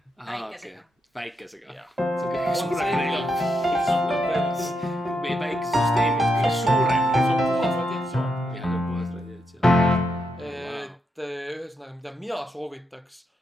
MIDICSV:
0, 0, Header, 1, 2, 480
1, 0, Start_track
1, 0, Key_signature, -1, "major"
1, 0, Tempo, 480769
1, 1986, Time_signature, 4, 2, 24, 8
1, 2462, Tempo, 468384
1, 7262, Tempo, 493016
1, 10750, End_track
2, 0, Start_track
2, 0, Title_t, "Grand piano"
2, 0, Program_c, 0, 0
2, 1977, Note_on_c, 0, 72, 69
2, 1984, Note_on_c, 0, 60, 37
2, 1984, Note_on_c, 0, 65, 40
2, 1987, Note_on_c, 0, 53, 53
2, 2218, Note_off_c, 0, 65, 0
2, 2219, Note_off_c, 0, 53, 0
2, 2233, Note_on_c, 0, 65, 44
2, 2338, Note_on_c, 0, 76, 67
2, 2339, Note_off_c, 0, 72, 0
2, 2455, Note_on_c, 0, 77, 56
2, 2459, Note_off_c, 0, 65, 0
2, 2459, Note_off_c, 0, 76, 0
2, 2465, Note_on_c, 0, 53, 43
2, 2698, Note_off_c, 0, 53, 0
2, 2708, Note_on_c, 0, 65, 50
2, 2808, Note_on_c, 0, 79, 71
2, 2821, Note_off_c, 0, 77, 0
2, 2904, Note_off_c, 0, 60, 0
2, 2932, Note_on_c, 0, 81, 73
2, 2937, Note_off_c, 0, 79, 0
2, 2938, Note_on_c, 0, 67, 37
2, 2939, Note_on_c, 0, 53, 56
2, 2940, Note_off_c, 0, 65, 0
2, 2942, Note_on_c, 0, 60, 37
2, 3177, Note_off_c, 0, 53, 0
2, 3186, Note_on_c, 0, 65, 50
2, 3301, Note_off_c, 0, 81, 0
2, 3302, Note_on_c, 0, 79, 74
2, 3420, Note_off_c, 0, 65, 0
2, 3421, Note_on_c, 0, 76, 70
2, 3425, Note_off_c, 0, 79, 0
2, 3426, Note_on_c, 0, 53, 48
2, 3567, Note_off_c, 0, 76, 0
2, 3660, Note_off_c, 0, 53, 0
2, 3665, Note_on_c, 0, 77, 79
2, 3674, Note_on_c, 0, 65, 54
2, 3778, Note_on_c, 0, 79, 73
2, 3787, Note_off_c, 0, 77, 0
2, 3864, Note_off_c, 0, 67, 0
2, 3866, Note_off_c, 0, 60, 0
2, 3895, Note_off_c, 0, 65, 0
2, 3904, Note_off_c, 0, 79, 0
2, 3904, Note_on_c, 0, 77, 84
2, 3910, Note_on_c, 0, 65, 42
2, 3911, Note_on_c, 0, 53, 60
2, 3911, Note_on_c, 0, 60, 41
2, 4130, Note_off_c, 0, 65, 0
2, 4141, Note_on_c, 0, 74, 70
2, 4144, Note_off_c, 0, 53, 0
2, 4145, Note_on_c, 0, 65, 54
2, 4148, Note_off_c, 0, 77, 0
2, 4267, Note_off_c, 0, 74, 0
2, 4271, Note_on_c, 0, 76, 66
2, 4382, Note_off_c, 0, 65, 0
2, 4386, Note_on_c, 0, 77, 75
2, 4392, Note_off_c, 0, 76, 0
2, 4397, Note_on_c, 0, 53, 52
2, 4628, Note_off_c, 0, 53, 0
2, 4636, Note_on_c, 0, 65, 58
2, 4866, Note_off_c, 0, 65, 0
2, 4883, Note_on_c, 0, 53, 60
2, 5103, Note_off_c, 0, 77, 0
2, 5109, Note_off_c, 0, 53, 0
2, 5115, Note_on_c, 0, 65, 64
2, 5342, Note_off_c, 0, 65, 0
2, 5357, Note_on_c, 0, 53, 58
2, 5581, Note_off_c, 0, 53, 0
2, 5589, Note_on_c, 0, 65, 66
2, 5782, Note_off_c, 0, 60, 0
2, 5807, Note_off_c, 0, 65, 0
2, 5812, Note_on_c, 0, 82, 106
2, 5822, Note_on_c, 0, 46, 72
2, 5822, Note_on_c, 0, 62, 53
2, 5823, Note_on_c, 0, 65, 55
2, 6031, Note_off_c, 0, 82, 0
2, 6048, Note_on_c, 0, 81, 102
2, 6053, Note_off_c, 0, 46, 0
2, 6059, Note_on_c, 0, 58, 64
2, 6195, Note_off_c, 0, 81, 0
2, 6286, Note_on_c, 0, 79, 94
2, 6290, Note_off_c, 0, 58, 0
2, 6297, Note_on_c, 0, 46, 63
2, 6528, Note_off_c, 0, 46, 0
2, 6530, Note_off_c, 0, 79, 0
2, 6530, Note_on_c, 0, 77, 92
2, 6539, Note_on_c, 0, 58, 65
2, 6675, Note_off_c, 0, 77, 0
2, 6735, Note_off_c, 0, 62, 0
2, 6735, Note_off_c, 0, 65, 0
2, 6767, Note_on_c, 0, 81, 106
2, 6770, Note_off_c, 0, 58, 0
2, 6772, Note_on_c, 0, 65, 53
2, 6779, Note_on_c, 0, 60, 53
2, 6780, Note_on_c, 0, 48, 71
2, 6984, Note_off_c, 0, 81, 0
2, 6996, Note_off_c, 0, 60, 0
2, 7000, Note_on_c, 0, 81, 105
2, 7011, Note_on_c, 0, 60, 69
2, 7012, Note_off_c, 0, 48, 0
2, 7227, Note_off_c, 0, 65, 0
2, 7246, Note_off_c, 0, 60, 0
2, 7250, Note_on_c, 0, 79, 92
2, 7254, Note_off_c, 0, 81, 0
2, 7262, Note_on_c, 0, 60, 45
2, 7263, Note_on_c, 0, 48, 64
2, 7264, Note_on_c, 0, 64, 48
2, 7483, Note_off_c, 0, 60, 0
2, 7490, Note_on_c, 0, 76, 85
2, 7491, Note_off_c, 0, 48, 0
2, 7492, Note_off_c, 0, 79, 0
2, 7497, Note_on_c, 0, 60, 62
2, 7706, Note_off_c, 0, 64, 0
2, 7723, Note_off_c, 0, 60, 0
2, 7726, Note_on_c, 0, 77, 77
2, 7733, Note_on_c, 0, 65, 49
2, 7734, Note_off_c, 0, 76, 0
2, 7735, Note_on_c, 0, 53, 62
2, 7738, Note_on_c, 0, 60, 54
2, 8077, Note_off_c, 0, 53, 0
2, 8125, Note_off_c, 0, 65, 0
2, 8128, Note_off_c, 0, 60, 0
2, 8226, Note_on_c, 0, 48, 61
2, 8565, Note_off_c, 0, 48, 0
2, 8707, Note_on_c, 0, 41, 59
2, 9048, Note_off_c, 0, 41, 0
2, 9189, Note_off_c, 0, 77, 0
2, 9678, Note_on_c, 0, 41, 94
2, 9684, Note_on_c, 0, 48, 78
2, 9684, Note_on_c, 0, 57, 83
2, 9686, Note_on_c, 0, 60, 77
2, 9686, Note_on_c, 0, 65, 89
2, 9689, Note_on_c, 0, 69, 82
2, 9942, Note_off_c, 0, 41, 0
2, 9945, Note_off_c, 0, 48, 0
2, 9945, Note_off_c, 0, 57, 0
2, 9946, Note_off_c, 0, 60, 0
2, 9946, Note_off_c, 0, 65, 0
2, 9948, Note_off_c, 0, 69, 0
2, 10750, End_track
0, 0, End_of_file